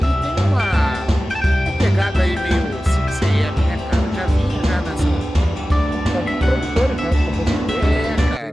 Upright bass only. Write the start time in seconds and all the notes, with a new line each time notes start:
0.02 C2
0.23 E2
0.37 G2
0.59 muted upright bass stroke
0.73 A2
0.94 muted upright bass stroke
1.08 A2
1.29 muted upright bass stroke
1.44 C2
1.66 E2
1.80 G2
2.01 muted upright bass stroke
2.15 A2
2.37 muted upright bass stroke
2.51 A2
2.72 muted upright bass stroke
2.86 C2
3.07 E2
3.22 G2
3.43 muted upright bass stroke
3.57 A2
3.79 muted upright bass stroke
3.92 A2
4.14 muted upright bass stroke
4.28 G1
4.50 B1
4.63 D2
4.99 E2
5.21 muted upright bass stroke
5.35 E2
5.56 muted upright bass stroke
5.70 D2
5.91 F#2
6.05 A2
6.27 muted upright bass stroke
6.41 C3
6.62 muted upright bass stroke
6.76 B2
6.97 muted upright bass stroke
7.12 D2
7.33 F#2
7.47 A2
7.68 muted upright bass stroke
7.82 C3
8.04 muted upright bass stroke
8.18 B2